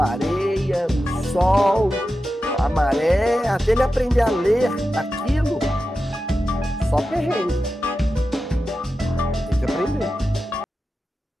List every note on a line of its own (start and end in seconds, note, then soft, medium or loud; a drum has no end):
0.00 0.18 F#3 medium
0.00 0.19 G#3 soft
0.00 0.19 D4 medium
0.00 0.74 G#4 medium
0.05 muted clean electric guitar stroke soft
0.05 closed hi-hat medium
0.05 shaker medium
0.21 0.36 G1 loud
0.21 0.53 F#4 medium
0.21 0.53 G#4 medium
0.21 0.54 D5 medium
0.21 snare loud
0.21 closed hi-hat loud
0.21 shaker medium
0.40 closed hi-hat soft
0.40 shaker medium
0.55 0.70 F1 medium
0.55 muted clean electric guitar stroke soft
0.55 closed hi-hat medium
0.55 shaker medium
0.73 muted clean electric guitar stroke soft
0.73 closed hi-hat medium
0.73 shaker medium
0.89 1.29 E1 loud
0.89 1.86 F#3 medium
0.89 1.87 G#3 medium
0.89 1.87 D4 medium
0.89 muted clean electric guitar stroke soft
0.89 kick loud
0.89 closed hi-hat medium
0.89 shaker medium
1.06 1.21 F#4 medium
1.06 1.22 G#4 medium
1.06 1.22 D5 medium
1.06 closed hi-hat soft
1.06 shaker medium
1.22 1.59 B4 medium
1.22 muted clean electric guitar stroke soft
1.22 closed hi-hat medium
1.22 shaker medium
1.41 1.53 G#1 medium
1.41 muted clean electric guitar stroke soft
1.41 kick loud
1.41 closed hi-hat soft
1.41 shaker medium
1.57 1.78 F#4 medium
1.57 1.81 G#4 medium
1.57 1.75 G#4 medium
1.57 1.75 E5 medium
1.57 muted upright bass stroke medium
1.57 snare loud
1.57 closed hi-hat medium
1.57 shaker medium
1.75 1.87 B1 medium
1.75 muted clean electric guitar stroke soft
1.75 shaker medium
1.80 2.01 G4 medium
1.90 2.02 F#4 medium
1.90 2.07 F#4 medium
1.90 2.02 G#4 medium
1.90 2.08 G#4 medium
1.90 2.02 B4 loud
1.90 2.07 D5 medium
1.90 closed hi-hat medium
2.03 2.23 G#4 medium
2.08 2.21 B1 medium
2.08 muted clean electric guitar stroke soft
2.08 closed hi-hat medium
2.08 shaker medium
2.24 2.46 A#4 loud
2.24 muted clean electric guitar stroke soft
2.24 closed hi-hat medium
2.24 shaker medium
2.42 2.53 B3 medium
2.42 2.53 D4 medium
2.42 2.57 F#4 medium
2.42 2.53 G#4 medium
2.42 2.57 G#4 medium
2.42 2.58 D5 medium
2.42 muted upright bass stroke soft
2.42 snare soft
2.42 shaker medium
2.47 2.70 B4 loud
2.58 2.72 D2 medium
2.58 muted clean electric guitar stroke soft
2.58 kick medium
2.58 closed hi-hat medium
2.69 2.93 D5 loud
2.76 muted clean electric guitar stroke soft
2.76 kick medium
2.76 closed hi-hat medium
2.76 shaker medium
2.91 3.13 B4 medium
2.91 muted clean electric guitar stroke soft
2.91 snare loud
2.91 closed hi-hat medium
2.91 shaker medium
3.10 3.22 E2 medium
3.10 kick medium
3.10 shaker soft
3.14 3.29 D5 loud
3.25 3.43 F#4 medium
3.25 3.43 G#4 medium
3.25 3.42 D5 medium
3.25 closed hi-hat medium
3.25 shaker medium
3.43 3.56 F1 medium
3.43 muted clean electric guitar stroke medium
3.43 closed hi-hat medium
3.43 shaker medium
3.59 3.99 E1 loud
3.59 muted clean electric guitar stroke soft
3.59 closed hi-hat loud
3.59 shaker medium
3.76 3.91 F#4 medium
3.76 3.92 G#4 medium
3.76 3.92 D5 medium
3.76 closed hi-hat soft
3.76 shaker medium
3.93 muted clean electric guitar stroke soft
3.93 closed hi-hat medium
3.93 shaker medium
4.11 4.23 B1 medium
4.11 muted clean electric guitar stroke soft
4.11 kick loud
4.11 closed hi-hat medium
4.11 shaker medium
4.26 4.48 F#4 loud
4.26 4.44 G#4 loud
4.26 4.45 B4 medium
4.26 4.43 D5 loud
4.26 muted upright bass stroke medium
4.26 snare loud
4.26 closed hi-hat medium
4.26 shaker medium
4.44 4.57 G1 medium
4.44 4.79 A#4 medium
4.44 muted clean electric guitar stroke soft
4.44 closed hi-hat soft
4.44 shaker medium
4.60 6.28 F#3 medium
4.60 6.29 G#3 medium
4.60 6.29 D4 medium
4.60 4.77 F#4 medium
4.60 4.78 G#4 medium
4.60 4.77 D5 medium
4.60 closed hi-hat medium
4.60 shaker medium
4.77 4.91 G#1 medium
4.77 4.95 D5 medium
4.77 muted clean electric guitar stroke soft
4.77 closed hi-hat medium
4.77 shaker medium
4.93 5.47 E5 loud
4.93 muted clean electric guitar stroke soft
4.93 closed hi-hat medium
4.93 shaker medium
5.12 5.27 F#4 medium
5.12 5.28 G#4 medium
5.12 5.28 D5 medium
5.12 muted upright bass stroke medium
5.12 closed hi-hat soft
5.12 shaker medium
5.27 5.42 G#1 medium
5.27 muted clean electric guitar stroke soft
5.27 kick loud
5.27 closed hi-hat medium
5.27 shaker medium
5.45 5.62 D5 loud
5.45 muted clean electric guitar stroke soft
5.45 closed hi-hat medium
5.45 shaker medium
5.61 5.76 G1 loud
5.61 5.94 F#4 medium
5.61 5.94 G#4 medium
5.61 5.94 D5 medium
5.61 6.15 E5 loud
5.61 snare loud
5.61 closed hi-hat loud
5.61 shaker medium
5.79 shaker medium
5.95 6.09 F1 medium
5.95 muted clean electric guitar stroke soft
5.95 open hi-hat medium
5.95 shaker medium
6.13 6.28 G#5 loud
6.13 muted clean electric guitar stroke soft
6.13 closed hi-hat medium
6.13 shaker medium
6.29 6.69 E1 loud
6.29 6.60 F#3 medium
6.29 8.96 G#3 medium
6.29 8.96 D4 medium
6.29 6.64 E5 loud
6.29 muted clean electric guitar stroke soft
6.29 kick loud
6.29 closed hi-hat loud
6.29 shaker medium
6.47 6.63 F#4 medium
6.47 6.64 G#4 medium
6.47 6.64 D5 medium
6.47 closed hi-hat soft
6.47 shaker medium
6.62 6.79 G#5 loud
6.62 muted clean electric guitar stroke medium
6.62 closed hi-hat medium
6.62 shaker medium
6.80 6.94 G#1 loud
6.80 7.16 E5 medium
6.80 muted clean electric guitar stroke soft
6.80 kick loud
6.80 closed hi-hat soft
6.80 shaker medium
6.97 7.18 F#4 medium
6.97 7.15 G#4 loud
6.97 7.15 E5 medium
6.97 muted upright bass stroke medium
6.97 snare loud
6.97 closed hi-hat medium
6.97 shaker medium
7.14 7.27 B1 medium
7.14 7.49 D5 medium
7.14 muted clean electric guitar stroke soft
7.14 shaker medium
7.30 7.42 B3 medium
7.30 7.42 D4 loud
7.30 7.48 F#4 medium
7.30 7.42 G#4 loud
7.30 7.49 G#4 medium
7.30 7.48 D5 medium
7.30 closed hi-hat medium
7.49 7.61 B1 medium
7.49 7.65 B4 medium
7.49 muted clean electric guitar stroke soft
7.49 closed hi-hat medium
7.49 shaker medium
7.64 8.18 D5 loud
7.64 muted clean electric guitar stroke soft
7.64 closed hi-hat medium
7.64 shaker medium
7.82 7.92 B3 medium
7.82 7.93 D4 medium
7.82 7.98 F#4 medium
7.82 7.93 G#4 loud
7.82 7.98 G#4 medium
7.82 7.99 D5 medium
7.82 muted upright bass stroke medium
7.82 closed hi-hat soft
7.82 shaker medium
7.99 8.13 D2 medium
7.99 muted clean electric guitar stroke medium
7.99 kick loud
7.99 closed hi-hat medium
8.16 8.80 B4 loud
8.16 muted clean electric guitar stroke soft
8.16 kick medium
8.16 closed hi-hat medium
8.16 shaker medium
8.32 muted clean electric guitar stroke soft
8.32 snare loud
8.32 closed hi-hat loud
8.32 shaker medium
8.50 8.63 E2 loud
8.50 kick medium
8.50 shaker medium
8.66 8.83 F#4 medium
8.66 8.84 G#4 medium
8.66 8.84 D5 medium
8.66 closed hi-hat medium
8.66 shaker medium
8.84 8.96 F1 medium
8.84 closed hi-hat medium
8.84 shaker medium
8.99 9.39 E1 medium
8.99 10.64 F#3 medium
8.99 10.64 G#3 medium
8.99 10.64 D4 medium
8.99 9.18 E5 loud
8.99 muted clean electric guitar stroke soft
8.99 closed hi-hat medium
8.99 shaker medium
9.17 9.34 F#4 medium
9.17 9.34 G#4 medium
9.17 9.34 D5 medium
9.17 9.35 D5 medium
9.17 shaker medium
9.33 9.65 E5 medium
9.33 muted clean electric guitar stroke soft
9.33 closed hi-hat medium
9.33 shaker medium
9.52 9.64 B1 medium
9.52 muted clean electric guitar stroke soft
9.52 kick loud
9.52 closed hi-hat soft
9.52 shaker medium
9.67 9.89 F#4 medium
9.67 9.85 G#4 medium
9.67 9.84 D5 medium
9.67 9.84 E5 loud
9.67 muted upright bass stroke medium
9.67 snare loud
9.67 closed hi-hat medium
9.67 shaker medium
9.85 9.98 G1 medium
9.85 10.00 G#5 medium
9.85 muted clean electric guitar stroke medium
9.85 shaker medium
10.01 10.18 F#4 medium
10.01 10.18 G#4 medium
10.01 10.18 D5 medium
10.01 10.64 E5 medium
10.01 closed hi-hat medium
10.19 10.32 G#1 medium
10.19 muted clean electric guitar stroke soft
10.19 closed hi-hat medium
10.19 shaker medium
10.34 muted clean electric guitar stroke soft
10.34 closed hi-hat medium
10.34 shaker medium
10.52 10.64 F#4 medium
10.52 10.64 G#4 loud
10.52 10.64 D5 loud
10.52 muted upright bass stroke soft
10.52 shaker medium